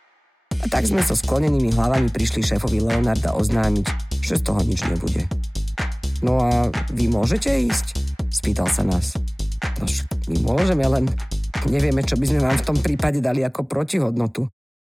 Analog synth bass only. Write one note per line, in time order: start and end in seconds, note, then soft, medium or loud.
0.75 0.94 C#2 loud
1.23 1.42 C#2 loud
1.71 1.90 G#1 loud
2.19 2.38 C#2 loud
2.67 2.86 C#2 medium
3.15 3.34 C#2 loud
3.63 3.82 G#1 loud
4.11 4.30 C#2 loud
4.59 4.78 C#2 loud
5.07 5.26 C#2 loud
5.55 5.74 G#1 loud
6.03 6.22 C#2 loud
6.51 6.70 C#2 loud
6.99 7.18 C#2 loud
7.47 7.66 G#1 loud
7.95 8.14 C#2 loud
8.43 8.62 C#2 medium
8.91 9.10 C#2 loud
9.39 9.58 G#1 medium
9.87 10.06 C#2 loud
10.36 10.54 C#2 loud
10.83 11.02 C#2 loud
11.31 11.50 G#1 loud
11.79 11.98 C#2 loud
12.27 12.46 C#2 loud
12.75 12.94 C#2 loud